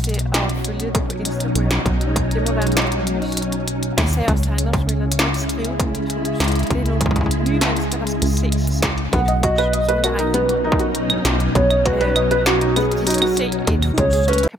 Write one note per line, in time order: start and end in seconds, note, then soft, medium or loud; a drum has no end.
0.00 1.51 B1 medium
0.00 4.28 B2 medium
0.00 closed hi-hat medium
0.09 4.28 F#3 medium
0.09 closed hi-hat soft
0.14 closed hi-hat soft
0.19 closed hi-hat soft
0.29 6.22 C#4 medium
0.34 snare loud
0.34 closed hi-hat medium
0.49 closed hi-hat soft
0.65 closed hi-hat medium
0.80 closed hi-hat soft
0.95 4.28 D#4 medium
0.95 kick loud
0.95 closed hi-hat medium
1.10 closed hi-hat soft
1.25 closed hi-hat medium
1.40 closed hi-hat soft
1.55 1.80 B1 medium
1.55 closed hi-hat medium
1.71 snare loud
1.71 closed hi-hat soft
1.86 3.93 B1 medium
1.86 kick loud
1.86 closed hi-hat medium
2.01 closed hi-hat soft
2.16 kick loud
2.16 closed hi-hat medium
2.31 closed hi-hat soft
2.46 closed hi-hat medium
2.62 closed hi-hat soft
2.67 closed hi-hat soft
2.72 closed hi-hat soft
2.77 snare loud
2.77 closed hi-hat medium
2.82 closed hi-hat soft
2.87 closed hi-hat soft
2.92 closed hi-hat soft
3.07 closed hi-hat medium
3.22 closed hi-hat soft
3.32 closed hi-hat soft
3.37 closed hi-hat medium
3.42 closed hi-hat soft
3.52 closed hi-hat soft
3.68 closed hi-hat medium
3.83 closed hi-hat soft
3.98 4.22 D#2 medium
3.98 kick loud
3.98 snare loud
3.98 closed hi-hat medium
4.13 closed hi-hat soft
4.28 6.36 C#2 medium
4.28 9.13 C#3 medium
4.28 kick loud
4.28 closed hi-hat medium
4.43 closed hi-hat soft
4.58 closed hi-hat medium
4.73 kick loud
4.73 closed hi-hat soft
4.89 closed hi-hat medium
4.95 9.13 G#3 medium
4.95 9.13 E4 medium
5.12 closed hi-hat medium
5.19 snare loud
5.34 closed hi-hat soft
5.49 closed hi-hat medium
5.65 closed hi-hat soft
5.80 kick loud
5.80 closed hi-hat medium
5.95 closed hi-hat soft
6.10 closed hi-hat medium
6.25 closed hi-hat soft
6.40 6.65 C#2 medium
6.40 snare loud
6.40 closed hi-hat medium
6.44 closed hi-hat medium
6.48 closed hi-hat medium
6.52 closed hi-hat soft
6.55 closed hi-hat soft
6.59 closed hi-hat soft
6.63 closed hi-hat soft
6.67 8.21 C#2 medium
6.67 kick loud
6.67 closed hi-hat soft
6.71 closed hi-hat medium
6.86 closed hi-hat soft
7.01 kick loud
7.01 closed hi-hat medium
7.06 kick medium
7.11 kick medium
7.16 kick medium
7.16 closed hi-hat soft
7.21 kick soft
7.26 kick soft
7.31 closed hi-hat medium
7.46 closed hi-hat soft
7.61 snare loud
7.61 closed hi-hat medium
7.76 closed hi-hat soft
7.92 closed hi-hat medium
8.07 closed hi-hat soft
8.22 9.08 C#2 medium
8.22 closed hi-hat medium
8.37 closed hi-hat soft
8.52 closed hi-hat medium
8.67 closed hi-hat soft
8.82 kick loud
8.82 snare loud
8.82 closed hi-hat medium
8.98 closed hi-hat soft
9.13 11.20 B1 medium
9.13 13.98 B2 medium
9.13 9.18 B3 medium
9.13 9.45 F#5 loud
9.13 kick loud
9.13 closed hi-hat medium
9.28 9.34 D#5 medium
9.28 closed hi-hat soft
9.43 9.57 F#4 medium
9.43 10.06 D#5 loud
9.43 kick loud
9.43 closed hi-hat medium
9.52 13.98 F#3 medium
9.58 9.72 B4 loud
9.58 closed hi-hat soft
9.58 claves soft
9.73 9.83 D#5 medium
9.73 closed hi-hat medium
9.89 9.98 B4 loud
9.89 closed hi-hat soft
9.98 14.48 C#4 medium
9.98 13.98 D#4 medium
10.04 10.09 F#4 medium
10.04 10.34 A#4 medium
10.04 closed hi-hat medium
10.04 claves medium
10.19 10.33 D#4 loud
10.19 closed hi-hat soft
10.34 10.48 B3 loud
10.34 10.66 B4 medium
10.34 closed hi-hat medium
10.49 closed hi-hat soft
10.64 10.78 D#4 medium
10.64 10.95 A#4 medium
10.72 kick loud
10.79 10.93 F#4 medium
10.79 closed hi-hat soft
10.95 closed hi-hat medium
11.10 closed hi-hat soft
11.10 claves medium
11.25 11.50 B1 medium
11.25 snare loud
11.25 closed hi-hat medium
11.40 closed hi-hat soft
11.55 13.63 B1 medium
11.55 11.61 B3 medium
11.55 11.87 C#5 loud
11.55 kick loud
11.55 closed hi-hat medium
11.70 11.76 D#5 medium
11.70 closed hi-hat soft
11.70 claves medium
11.86 11.99 F#4 medium
11.86 12.46 B4 loud
11.86 kick medium
11.86 closed hi-hat medium
12.01 12.15 B4 loud
12.01 closed hi-hat soft
12.16 12.25 D#5 medium
12.16 closed hi-hat medium
12.16 claves medium
12.31 12.40 B4 loud
12.31 closed hi-hat soft
12.46 12.78 F#4 medium
12.46 12.52 F#4 loud
12.46 snare loud
12.61 12.75 D#4 medium
12.61 closed hi-hat soft
12.76 12.90 B3 loud
12.76 13.08 G#4 medium
12.76 closed hi-hat medium
12.76 claves soft
12.92 closed hi-hat soft
13.07 13.21 D#4 medium
13.07 13.37 F#4 medium
13.07 closed hi-hat medium
13.10 closed hi-hat medium
13.14 closed hi-hat medium
13.18 closed hi-hat soft
13.22 13.36 F#4 medium
13.22 closed hi-hat soft
13.22 claves medium
13.37 closed hi-hat medium
13.52 closed hi-hat soft
13.67 13.92 D#2 medium
13.67 kick loud
13.67 closed hi-hat medium
13.82 closed hi-hat soft
13.82 claves soft
13.98 14.48 C#2 loud
13.98 14.48 C#3 medium
13.98 14.03 G#3 medium
13.98 14.30 C#5 loud
13.98 kick medium
13.98 closed hi-hat medium
14.13 14.18 G#4 medium
14.13 closed hi-hat soft
14.28 14.42 C#4 loud
14.28 14.48 B4 loud
14.28 closed hi-hat soft
14.33 14.48 G#3 medium
14.33 closed hi-hat medium
14.38 closed hi-hat medium
14.43 14.48 E4 loud
14.43 closed hi-hat soft